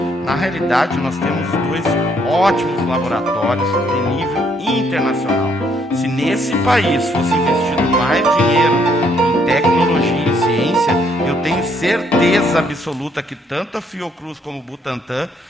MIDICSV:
0, 0, Header, 1, 2, 480
1, 0, Start_track
1, 0, Key_signature, -2, "major"
1, 0, Tempo, 624350
1, 698, Time_signature, 2, 2, 24, 8
1, 10582, End_track
2, 0, Start_track
2, 0, Title_t, "Upright piano"
2, 0, Program_c, 0, 0
2, 0, Control_c, 0, 64, 127
2, 0, Note_on_c, 0, 41, 94
2, 0, Note_on_c, 0, 53, 67
2, 0, Note_on_c, 0, 60, 59
2, 0, Note_on_c, 0, 65, 57
2, 0, Note_on_c, 0, 69, 78
2, 0, Note_on_c, 0, 77, 80
2, 0, Note_on_c, 0, 81, 91
2, 110, Note_off_c, 0, 53, 0
2, 111, Note_off_c, 0, 60, 0
2, 113, Note_off_c, 0, 65, 0
2, 219, Note_on_c, 0, 36, 86
2, 222, Control_c, 0, 64, 0
2, 231, Note_off_c, 0, 41, 0
2, 423, Note_off_c, 0, 36, 0
2, 458, Note_on_c, 0, 53, 68
2, 460, Note_on_c, 0, 60, 74
2, 464, Note_on_c, 0, 65, 79
2, 591, Note_off_c, 0, 53, 0
2, 592, Note_off_c, 0, 60, 0
2, 595, Note_off_c, 0, 65, 0
2, 696, Note_on_c, 0, 41, 99
2, 875, Control_c, 0, 64, 127
2, 902, Note_off_c, 0, 41, 0
2, 935, Note_on_c, 0, 43, 88
2, 936, Note_on_c, 0, 31, 94
2, 1118, Note_off_c, 0, 31, 0
2, 1118, Note_off_c, 0, 43, 0
2, 1156, Note_off_c, 0, 69, 0
2, 1156, Note_off_c, 0, 77, 0
2, 1177, Note_on_c, 0, 46, 88
2, 1179, Note_on_c, 0, 34, 88
2, 1182, Note_off_c, 0, 81, 0
2, 1187, Control_c, 0, 64, 0
2, 1360, Note_off_c, 0, 46, 0
2, 1361, Note_off_c, 0, 34, 0
2, 1422, Note_on_c, 0, 79, 100
2, 1425, Note_on_c, 0, 33, 102
2, 1426, Note_on_c, 0, 45, 96
2, 1431, Note_on_c, 0, 74, 78
2, 1432, Note_on_c, 0, 67, 78
2, 1605, Note_off_c, 0, 33, 0
2, 1605, Note_off_c, 0, 45, 0
2, 1665, Note_on_c, 0, 46, 90
2, 1763, Note_off_c, 0, 74, 0
2, 1764, Note_off_c, 0, 67, 0
2, 1784, Note_off_c, 0, 79, 0
2, 1795, Note_on_c, 0, 81, 81
2, 1801, Control_c, 0, 64, 127
2, 1802, Note_on_c, 0, 69, 64
2, 1869, Note_off_c, 0, 46, 0
2, 1906, Note_off_c, 0, 69, 0
2, 1909, Note_off_c, 0, 81, 0
2, 1909, Note_on_c, 0, 53, 45
2, 1909, Note_on_c, 0, 82, 83
2, 1911, Note_on_c, 0, 62, 51
2, 1912, Note_on_c, 0, 65, 63
2, 1916, Note_on_c, 0, 70, 62
2, 2039, Note_off_c, 0, 53, 0
2, 2041, Note_off_c, 0, 62, 0
2, 2042, Note_off_c, 0, 65, 0
2, 2140, Note_on_c, 0, 41, 93
2, 2153, Control_c, 0, 64, 0
2, 2245, Note_off_c, 0, 70, 0
2, 2261, Note_on_c, 0, 84, 90
2, 2267, Note_off_c, 0, 82, 0
2, 2269, Note_on_c, 0, 72, 82
2, 2346, Note_off_c, 0, 41, 0
2, 2385, Note_on_c, 0, 53, 65
2, 2389, Note_on_c, 0, 62, 60
2, 2392, Note_on_c, 0, 65, 68
2, 2490, Note_off_c, 0, 72, 0
2, 2503, Note_off_c, 0, 84, 0
2, 2506, Note_on_c, 0, 86, 100
2, 2514, Note_on_c, 0, 83, 77
2, 2515, Note_on_c, 0, 74, 84
2, 2517, Note_off_c, 0, 53, 0
2, 2520, Note_off_c, 0, 62, 0
2, 2522, Note_off_c, 0, 65, 0
2, 2630, Note_on_c, 0, 43, 96
2, 2733, Note_off_c, 0, 83, 0
2, 2734, Note_off_c, 0, 74, 0
2, 2746, Note_off_c, 0, 86, 0
2, 2759, Note_on_c, 0, 83, 88
2, 2768, Note_on_c, 0, 71, 75
2, 2777, Control_c, 0, 64, 127
2, 2832, Note_off_c, 0, 43, 0
2, 2869, Note_off_c, 0, 71, 0
2, 2870, Note_on_c, 0, 84, 93
2, 2872, Note_off_c, 0, 83, 0
2, 2874, Note_on_c, 0, 55, 59
2, 2875, Note_on_c, 0, 62, 57
2, 2879, Note_on_c, 0, 65, 57
2, 2881, Note_on_c, 0, 72, 81
2, 2985, Note_off_c, 0, 72, 0
2, 2986, Note_on_c, 0, 83, 100
2, 2987, Note_off_c, 0, 84, 0
2, 3000, Note_on_c, 0, 71, 75
2, 3003, Note_off_c, 0, 55, 0
2, 3004, Note_off_c, 0, 62, 0
2, 3007, Note_off_c, 0, 65, 0
2, 3112, Control_c, 0, 64, 0
2, 3116, Note_on_c, 0, 38, 80
2, 3216, Note_off_c, 0, 71, 0
2, 3225, Note_off_c, 0, 83, 0
2, 3238, Note_on_c, 0, 81, 86
2, 3246, Note_on_c, 0, 69, 70
2, 3315, Note_off_c, 0, 38, 0
2, 3347, Note_off_c, 0, 69, 0
2, 3348, Note_on_c, 0, 79, 100
2, 3351, Note_off_c, 0, 81, 0
2, 3352, Note_on_c, 0, 55, 59
2, 3353, Note_on_c, 0, 62, 61
2, 3356, Note_on_c, 0, 65, 75
2, 3356, Note_on_c, 0, 67, 73
2, 3481, Note_off_c, 0, 55, 0
2, 3482, Note_off_c, 0, 62, 0
2, 3484, Note_off_c, 0, 65, 0
2, 3573, Note_off_c, 0, 67, 0
2, 3585, Note_off_c, 0, 79, 0
2, 3588, Note_on_c, 0, 81, 107
2, 3591, Note_on_c, 0, 48, 97
2, 3598, Note_on_c, 0, 69, 77
2, 3743, Control_c, 0, 64, 127
2, 3791, Note_off_c, 0, 48, 0
2, 3814, Note_off_c, 0, 69, 0
2, 3825, Note_off_c, 0, 81, 0
2, 3827, Note_on_c, 0, 79, 98
2, 3829, Note_on_c, 0, 58, 54
2, 3829, Note_on_c, 0, 60, 56
2, 3832, Note_on_c, 0, 64, 67
2, 3834, Note_on_c, 0, 67, 69
2, 3958, Note_off_c, 0, 58, 0
2, 3959, Note_off_c, 0, 60, 0
2, 3961, Note_off_c, 0, 64, 0
2, 4051, Note_off_c, 0, 67, 0
2, 4053, Note_off_c, 0, 79, 0
2, 4063, Note_on_c, 0, 43, 99
2, 4064, Note_on_c, 0, 79, 105
2, 4068, Control_c, 0, 64, 0
2, 4072, Note_on_c, 0, 67, 75
2, 4074, Note_on_c, 0, 76, 82
2, 4265, Note_off_c, 0, 43, 0
2, 4306, Note_on_c, 0, 58, 64
2, 4309, Note_on_c, 0, 60, 70
2, 4313, Note_on_c, 0, 64, 77
2, 4436, Note_off_c, 0, 58, 0
2, 4438, Note_off_c, 0, 60, 0
2, 4440, Note_off_c, 0, 64, 0
2, 4539, Note_on_c, 0, 48, 107
2, 4693, Control_c, 0, 64, 127
2, 4742, Note_off_c, 0, 48, 0
2, 4777, Note_on_c, 0, 58, 62
2, 4784, Note_on_c, 0, 60, 62
2, 4787, Note_on_c, 0, 64, 70
2, 4909, Note_off_c, 0, 58, 0
2, 4913, Note_off_c, 0, 60, 0
2, 4916, Note_off_c, 0, 64, 0
2, 5017, Note_on_c, 0, 43, 110
2, 5022, Control_c, 0, 64, 0
2, 5220, Note_off_c, 0, 43, 0
2, 5230, Note_off_c, 0, 67, 0
2, 5231, Note_off_c, 0, 76, 0
2, 5257, Note_off_c, 0, 79, 0
2, 5259, Note_on_c, 0, 58, 75
2, 5260, Note_on_c, 0, 77, 115
2, 5263, Note_on_c, 0, 60, 65
2, 5268, Note_on_c, 0, 64, 72
2, 5268, Note_on_c, 0, 65, 96
2, 5270, Note_on_c, 0, 72, 88
2, 5389, Note_off_c, 0, 58, 0
2, 5392, Note_off_c, 0, 60, 0
2, 5395, Note_off_c, 0, 64, 0
2, 5496, Note_on_c, 0, 41, 113
2, 5595, Note_off_c, 0, 65, 0
2, 5595, Note_off_c, 0, 72, 0
2, 5615, Note_off_c, 0, 77, 0
2, 5622, Note_on_c, 0, 81, 118
2, 5632, Note_on_c, 0, 69, 87
2, 5658, Control_c, 0, 64, 127
2, 5698, Note_off_c, 0, 41, 0
2, 5734, Note_off_c, 0, 69, 0
2, 5737, Note_off_c, 0, 81, 0
2, 5738, Note_on_c, 0, 82, 108
2, 5741, Note_on_c, 0, 57, 73
2, 5742, Note_on_c, 0, 60, 72
2, 5747, Note_on_c, 0, 63, 79
2, 5748, Note_on_c, 0, 70, 86
2, 5870, Note_off_c, 0, 57, 0
2, 5871, Note_off_c, 0, 60, 0
2, 5874, Note_off_c, 0, 63, 0
2, 5981, Control_c, 0, 64, 0
2, 5982, Note_on_c, 0, 36, 115
2, 6074, Note_off_c, 0, 70, 0
2, 6094, Note_off_c, 0, 82, 0
2, 6096, Note_on_c, 0, 84, 127
2, 6103, Note_on_c, 0, 72, 86
2, 6181, Note_off_c, 0, 36, 0
2, 6218, Note_on_c, 0, 57, 73
2, 6224, Note_on_c, 0, 60, 73
2, 6225, Note_on_c, 0, 63, 91
2, 6320, Note_off_c, 0, 72, 0
2, 6333, Note_off_c, 0, 84, 0
2, 6340, Note_on_c, 0, 86, 127
2, 6348, Note_off_c, 0, 57, 0
2, 6349, Note_on_c, 0, 74, 108
2, 6350, Note_on_c, 0, 82, 104
2, 6352, Note_off_c, 0, 60, 0
2, 6353, Note_off_c, 0, 63, 0
2, 6449, Note_on_c, 0, 46, 127
2, 6563, Note_off_c, 0, 74, 0
2, 6564, Note_off_c, 0, 82, 0
2, 6575, Note_off_c, 0, 86, 0
2, 6579, Note_on_c, 0, 82, 127
2, 6585, Control_c, 0, 64, 127
2, 6585, Note_on_c, 0, 70, 96
2, 6653, Note_off_c, 0, 46, 0
2, 6697, Note_on_c, 0, 53, 70
2, 6700, Note_on_c, 0, 58, 66
2, 6706, Note_on_c, 0, 62, 74
2, 6801, Note_off_c, 0, 70, 0
2, 6809, Note_on_c, 0, 81, 112
2, 6814, Note_off_c, 0, 82, 0
2, 6821, Note_on_c, 0, 69, 88
2, 6826, Note_off_c, 0, 53, 0
2, 6829, Note_off_c, 0, 58, 0
2, 6833, Note_off_c, 0, 62, 0
2, 6936, Control_c, 0, 64, 0
2, 6940, Note_on_c, 0, 41, 110
2, 7038, Note_off_c, 0, 69, 0
2, 7049, Note_off_c, 0, 81, 0
2, 7056, Note_on_c, 0, 82, 125
2, 7063, Note_on_c, 0, 70, 100
2, 7139, Note_off_c, 0, 41, 0
2, 7177, Note_on_c, 0, 53, 73
2, 7180, Note_on_c, 0, 58, 82
2, 7183, Note_on_c, 0, 62, 80
2, 7278, Note_off_c, 0, 70, 0
2, 7291, Note_off_c, 0, 82, 0
2, 7305, Note_on_c, 0, 81, 123
2, 7306, Note_off_c, 0, 53, 0
2, 7308, Note_off_c, 0, 58, 0
2, 7310, Note_off_c, 0, 62, 0
2, 7314, Note_on_c, 0, 69, 88
2, 7412, Note_on_c, 0, 41, 117
2, 7412, Note_on_c, 0, 82, 113
2, 7413, Note_off_c, 0, 69, 0
2, 7416, Note_off_c, 0, 81, 0
2, 7420, Note_on_c, 0, 70, 102
2, 7526, Note_off_c, 0, 70, 0
2, 7529, Note_off_c, 0, 82, 0
2, 7537, Note_on_c, 0, 81, 113
2, 7548, Note_on_c, 0, 69, 99
2, 7578, Control_c, 0, 64, 127
2, 7614, Note_off_c, 0, 41, 0
2, 7648, Note_on_c, 0, 53, 68
2, 7648, Note_on_c, 0, 79, 98
2, 7650, Note_off_c, 0, 69, 0
2, 7651, Note_on_c, 0, 58, 63
2, 7652, Note_off_c, 0, 81, 0
2, 7656, Note_on_c, 0, 62, 74
2, 7659, Note_on_c, 0, 67, 93
2, 7780, Note_off_c, 0, 53, 0
2, 7782, Note_off_c, 0, 58, 0
2, 7786, Note_off_c, 0, 62, 0
2, 7888, Note_on_c, 0, 46, 111
2, 7894, Control_c, 0, 64, 0
2, 7988, Note_off_c, 0, 67, 0
2, 8008, Note_off_c, 0, 79, 0
2, 8009, Note_on_c, 0, 81, 114
2, 8020, Note_on_c, 0, 69, 96
2, 8092, Note_off_c, 0, 46, 0
2, 8129, Note_on_c, 0, 53, 72
2, 8131, Note_on_c, 0, 58, 82
2, 8135, Note_on_c, 0, 62, 73
2, 8237, Note_off_c, 0, 69, 0
2, 8248, Note_off_c, 0, 81, 0
2, 8257, Note_on_c, 0, 82, 116
2, 8260, Note_off_c, 0, 53, 0
2, 8262, Note_off_c, 0, 58, 0
2, 8265, Note_off_c, 0, 62, 0
2, 8268, Note_on_c, 0, 70, 85
2, 8367, Note_on_c, 0, 81, 112
2, 8370, Note_off_c, 0, 70, 0
2, 8371, Note_on_c, 0, 41, 109
2, 8372, Note_off_c, 0, 82, 0
2, 8377, Note_on_c, 0, 69, 86
2, 8379, Note_on_c, 0, 77, 89
2, 8497, Control_c, 0, 64, 127
2, 8574, Note_off_c, 0, 41, 0
2, 8596, Note_off_c, 0, 69, 0
2, 8597, Note_off_c, 0, 77, 0
2, 8605, Note_on_c, 0, 53, 67
2, 8605, Note_on_c, 0, 79, 85
2, 8608, Note_off_c, 0, 81, 0
2, 8609, Note_on_c, 0, 60, 59
2, 8612, Note_on_c, 0, 63, 60
2, 8613, Note_on_c, 0, 67, 70
2, 8739, Note_off_c, 0, 53, 0
2, 8741, Note_off_c, 0, 60, 0
2, 8743, Note_off_c, 0, 63, 0
2, 8835, Note_off_c, 0, 67, 0
2, 8848, Note_off_c, 0, 79, 0
2, 8849, Note_on_c, 0, 36, 82
2, 8849, Note_on_c, 0, 81, 96
2, 8857, Note_on_c, 0, 69, 69
2, 8857, Note_on_c, 0, 77, 64
2, 8858, Control_c, 0, 64, 0
2, 9055, Note_off_c, 0, 36, 0
2, 9095, Note_on_c, 0, 53, 58
2, 9096, Note_on_c, 0, 60, 65
2, 9100, Note_on_c, 0, 63, 61
2, 9227, Note_off_c, 0, 53, 0
2, 9228, Note_off_c, 0, 60, 0
2, 9230, Note_off_c, 0, 63, 0
2, 9306, Note_off_c, 0, 69, 0
2, 9306, Note_off_c, 0, 77, 0
2, 9317, Note_on_c, 0, 34, 110
2, 9323, Note_on_c, 0, 41, 100
2, 9325, Note_on_c, 0, 53, 107
2, 9326, Note_on_c, 0, 58, 107
2, 9326, Note_on_c, 0, 62, 105
2, 9328, Note_on_c, 0, 65, 107
2, 9330, Note_on_c, 0, 82, 72
2, 9333, Note_off_c, 0, 81, 0
2, 9487, Control_c, 0, 64, 127
2, 9593, Note_off_c, 0, 34, 0
2, 9596, Note_off_c, 0, 41, 0
2, 9598, Note_off_c, 0, 53, 0
2, 9598, Note_off_c, 0, 58, 0
2, 9598, Note_off_c, 0, 62, 0
2, 9599, Note_off_c, 0, 65, 0
2, 9600, Note_off_c, 0, 82, 0
2, 9684, Control_c, 0, 64, 0
2, 10582, End_track
0, 0, End_of_file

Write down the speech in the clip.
Na realidade, nós temos dois ótimos laboratórios de nível internacional. Se nesse país fosse investido mais dinheiro em tecnologia e ciência, eu tenho certeza absoluta que tanto a Fiocruz como o Butantan